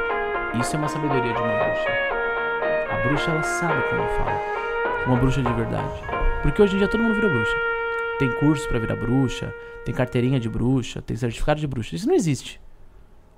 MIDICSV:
0, 0, Header, 1, 5, 480
1, 0, Start_track
1, 0, Tempo, 507614
1, 1543, Time_signature, 4, 2, 24, 8
1, 3000, Tempo, 560224
1, 4440, Tempo, 630915
1, 5400, Tempo, 668151
1, 9817, End_track
2, 0, Start_track
2, 0, Title_t, "Guzheng"
2, 0, Program_c, 0, 107
2, 0, Note_on_c, 0, 61, 70
2, 0, Note_on_c, 0, 63, 75
2, 0, Note_on_c, 0, 65, 75
2, 112, Note_on_c, 0, 68, 73
2, 709, Note_off_c, 0, 65, 0
2, 713, Note_on_c, 0, 65, 54
2, 772, Note_off_c, 0, 63, 0
2, 775, Note_on_c, 0, 63, 74
2, 1070, Note_on_c, 0, 70, 86
2, 1302, Note_on_c, 0, 75, 93
2, 1451, Note_off_c, 0, 61, 0
2, 1529, Note_off_c, 0, 75, 0
2, 1532, Note_on_c, 0, 75, 93
2, 1759, Note_on_c, 0, 73, 88
2, 1992, Note_off_c, 0, 70, 0
2, 1996, Note_on_c, 0, 70, 82
2, 2241, Note_off_c, 0, 73, 0
2, 2245, Note_on_c, 0, 73, 74
2, 2265, Note_off_c, 0, 68, 0
2, 2480, Note_off_c, 0, 75, 0
2, 2483, Note_on_c, 0, 75, 85
2, 2984, Note_off_c, 0, 65, 0
2, 2988, Note_on_c, 0, 65, 73
2, 3229, Note_on_c, 0, 68, 73
2, 3302, Note_off_c, 0, 63, 0
2, 3458, Note_off_c, 0, 70, 0
2, 3461, Note_on_c, 0, 69, 83
2, 3615, Note_off_c, 0, 69, 0
2, 3615, Note_on_c, 0, 70, 83
2, 3942, Note_off_c, 0, 68, 0
2, 3946, Note_on_c, 0, 68, 71
2, 3957, Note_off_c, 0, 73, 0
2, 4061, Note_off_c, 0, 75, 0
2, 4185, Note_off_c, 0, 70, 0
2, 4189, Note_on_c, 0, 70, 68
2, 5070, Note_off_c, 0, 65, 0
2, 5335, Note_on_c, 0, 73, 67
2, 5399, Note_off_c, 0, 70, 0
2, 5402, Note_on_c, 0, 70, 82
2, 5715, Note_off_c, 0, 68, 0
2, 6715, Note_off_c, 0, 73, 0
2, 8545, Note_off_c, 0, 70, 0
2, 9817, End_track
3, 0, Start_track
3, 0, Title_t, "Horsehead fiddle"
3, 0, Program_c, 1, 110
3, 0, Note_on_c, 1, 70, 99
3, 91, Note_on_c, 1, 68, 99
3, 105, Note_off_c, 1, 70, 0
3, 320, Note_on_c, 1, 65, 96
3, 334, Note_off_c, 1, 68, 0
3, 474, Note_on_c, 1, 63, 77
3, 488, Note_off_c, 1, 65, 0
3, 547, Note_on_c, 1, 65, 76
3, 561, Note_off_c, 1, 63, 0
3, 634, Note_on_c, 1, 63, 76
3, 649, Note_off_c, 1, 65, 0
3, 705, Note_on_c, 1, 65, 71
3, 719, Note_off_c, 1, 63, 0
3, 780, Note_on_c, 1, 63, 105
3, 794, Note_off_c, 1, 65, 0
3, 1064, Note_on_c, 1, 70, 107
3, 1078, Note_off_c, 1, 63, 0
3, 1293, Note_on_c, 1, 75, 118
3, 1307, Note_off_c, 1, 70, 0
3, 1762, Note_on_c, 1, 73, 101
3, 1776, Note_off_c, 1, 75, 0
3, 2003, Note_on_c, 1, 70, 98
3, 2017, Note_off_c, 1, 73, 0
3, 2472, Note_off_c, 1, 70, 0
3, 2478, Note_on_c, 1, 75, 101
3, 2713, Note_off_c, 1, 75, 0
3, 2719, Note_on_c, 1, 73, 100
3, 2982, Note_on_c, 1, 65, 102
3, 2996, Note_off_c, 1, 73, 0
3, 3445, Note_on_c, 1, 70, 102
3, 3458, Note_off_c, 1, 65, 0
3, 3685, Note_on_c, 1, 68, 89
3, 3698, Note_off_c, 1, 70, 0
3, 3926, Note_off_c, 1, 68, 0
3, 3931, Note_on_c, 1, 68, 83
3, 4172, Note_on_c, 1, 70, 101
3, 4185, Note_off_c, 1, 68, 0
3, 4900, Note_off_c, 1, 70, 0
3, 5398, Note_on_c, 1, 70, 104
3, 8542, Note_off_c, 1, 70, 0
3, 9817, End_track
4, 0, Start_track
4, 0, Title_t, "Shamisen"
4, 0, Program_c, 2, 106
4, 89, Note_on_c, 2, 58, 93
4, 99, Note_on_c, 2, 65, 102
4, 294, Note_off_c, 2, 58, 0
4, 299, Note_off_c, 2, 65, 0
4, 323, Note_on_c, 2, 58, 78
4, 335, Note_on_c, 2, 65, 81
4, 530, Note_off_c, 2, 58, 0
4, 535, Note_off_c, 2, 65, 0
4, 561, Note_on_c, 2, 58, 86
4, 572, Note_on_c, 2, 65, 102
4, 768, Note_off_c, 2, 58, 0
4, 773, Note_off_c, 2, 65, 0
4, 804, Note_on_c, 2, 58, 69
4, 815, Note_on_c, 2, 65, 81
4, 1007, Note_off_c, 2, 58, 0
4, 1013, Note_off_c, 2, 65, 0
4, 1036, Note_on_c, 2, 58, 96
4, 1046, Note_on_c, 2, 65, 102
4, 1242, Note_off_c, 2, 58, 0
4, 1248, Note_off_c, 2, 65, 0
4, 1278, Note_on_c, 2, 58, 76
4, 1286, Note_on_c, 2, 65, 81
4, 1482, Note_off_c, 2, 58, 0
4, 1486, Note_off_c, 2, 65, 0
4, 1517, Note_on_c, 2, 51, 98
4, 1524, Note_on_c, 2, 58, 108
4, 1721, Note_off_c, 2, 51, 0
4, 1724, Note_off_c, 2, 58, 0
4, 1759, Note_on_c, 2, 51, 72
4, 1771, Note_on_c, 2, 58, 83
4, 1962, Note_off_c, 2, 51, 0
4, 1968, Note_off_c, 2, 58, 0
4, 1997, Note_on_c, 2, 51, 92
4, 2007, Note_on_c, 2, 58, 101
4, 2202, Note_off_c, 2, 51, 0
4, 2206, Note_off_c, 2, 58, 0
4, 2240, Note_on_c, 2, 51, 73
4, 2248, Note_on_c, 2, 58, 84
4, 2445, Note_off_c, 2, 51, 0
4, 2449, Note_off_c, 2, 58, 0
4, 2480, Note_on_c, 2, 51, 83
4, 2490, Note_on_c, 2, 58, 95
4, 2689, Note_off_c, 2, 51, 0
4, 2694, Note_off_c, 2, 58, 0
4, 2734, Note_on_c, 2, 51, 75
4, 2746, Note_on_c, 2, 58, 75
4, 2941, Note_off_c, 2, 51, 0
4, 2948, Note_off_c, 2, 58, 0
4, 2989, Note_on_c, 2, 51, 94
4, 2997, Note_on_c, 2, 58, 102
4, 3178, Note_off_c, 2, 51, 0
4, 3182, Note_off_c, 2, 58, 0
4, 3216, Note_on_c, 2, 51, 68
4, 3223, Note_on_c, 2, 58, 79
4, 3409, Note_off_c, 2, 51, 0
4, 3412, Note_off_c, 2, 58, 0
4, 3450, Note_on_c, 2, 56, 97
4, 3459, Note_on_c, 2, 63, 113
4, 3645, Note_off_c, 2, 56, 0
4, 3650, Note_off_c, 2, 63, 0
4, 3695, Note_on_c, 2, 56, 75
4, 3703, Note_on_c, 2, 63, 82
4, 3890, Note_off_c, 2, 56, 0
4, 3894, Note_off_c, 2, 63, 0
4, 3936, Note_on_c, 2, 56, 84
4, 3947, Note_on_c, 2, 63, 102
4, 4135, Note_off_c, 2, 56, 0
4, 4141, Note_off_c, 2, 63, 0
4, 4186, Note_on_c, 2, 56, 67
4, 4195, Note_on_c, 2, 63, 78
4, 4389, Note_off_c, 2, 56, 0
4, 4393, Note_off_c, 2, 63, 0
4, 4436, Note_on_c, 2, 56, 85
4, 4443, Note_on_c, 2, 63, 90
4, 4622, Note_off_c, 2, 56, 0
4, 4625, Note_off_c, 2, 63, 0
4, 4664, Note_on_c, 2, 56, 68
4, 4673, Note_on_c, 2, 63, 75
4, 4856, Note_off_c, 2, 56, 0
4, 4860, Note_off_c, 2, 63, 0
4, 4899, Note_on_c, 2, 56, 117
4, 4909, Note_on_c, 2, 63, 113
4, 5097, Note_off_c, 2, 56, 0
4, 5102, Note_off_c, 2, 63, 0
4, 5144, Note_on_c, 2, 56, 77
4, 5154, Note_on_c, 2, 63, 91
4, 5347, Note_off_c, 2, 56, 0
4, 5352, Note_off_c, 2, 63, 0
4, 5378, Note_on_c, 2, 58, 80
4, 5411, Note_on_c, 2, 65, 88
4, 8523, Note_off_c, 2, 58, 0
4, 8555, Note_off_c, 2, 65, 0
4, 9817, End_track
5, 0, Start_track
5, 0, Title_t, "Frame drum"
5, 117, Note_on_c, 9, 64, 53
5, 211, Note_off_c, 9, 64, 0
5, 348, Note_on_c, 9, 64, 23
5, 442, Note_off_c, 9, 64, 0
5, 588, Note_on_c, 9, 64, 66
5, 683, Note_off_c, 9, 64, 0
5, 817, Note_on_c, 9, 64, 48
5, 911, Note_off_c, 9, 64, 0
5, 940, Note_on_c, 9, 64, 21
5, 1034, Note_off_c, 9, 64, 0
5, 1063, Note_on_c, 9, 64, 51
5, 1158, Note_off_c, 9, 64, 0
5, 1532, Note_on_c, 9, 64, 74
5, 1626, Note_off_c, 9, 64, 0
5, 1903, Note_on_c, 9, 64, 21
5, 1997, Note_off_c, 9, 64, 0
5, 2023, Note_on_c, 9, 64, 56
5, 2117, Note_off_c, 9, 64, 0
5, 2257, Note_on_c, 9, 64, 26
5, 2352, Note_off_c, 9, 64, 0
5, 2506, Note_on_c, 9, 64, 73
5, 2600, Note_off_c, 9, 64, 0
5, 2756, Note_on_c, 9, 64, 48
5, 2850, Note_off_c, 9, 64, 0
5, 2880, Note_on_c, 9, 64, 24
5, 2975, Note_off_c, 9, 64, 0
5, 3005, Note_on_c, 9, 64, 49
5, 3090, Note_off_c, 9, 64, 0
5, 3462, Note_on_c, 9, 64, 73
5, 3548, Note_off_c, 9, 64, 0
5, 3824, Note_on_c, 9, 64, 22
5, 3910, Note_off_c, 9, 64, 0
5, 3939, Note_on_c, 9, 64, 58
5, 4025, Note_off_c, 9, 64, 0
5, 4186, Note_on_c, 9, 64, 23
5, 4271, Note_off_c, 9, 64, 0
5, 4434, Note_on_c, 9, 64, 69
5, 4511, Note_off_c, 9, 64, 0
5, 4673, Note_on_c, 9, 64, 54
5, 4749, Note_off_c, 9, 64, 0
5, 4793, Note_on_c, 9, 64, 24
5, 4870, Note_off_c, 9, 64, 0
5, 4914, Note_on_c, 9, 64, 56
5, 4990, Note_off_c, 9, 64, 0
5, 5408, Note_on_c, 9, 64, 81
5, 5480, Note_off_c, 9, 64, 0
5, 9817, End_track
0, 0, End_of_file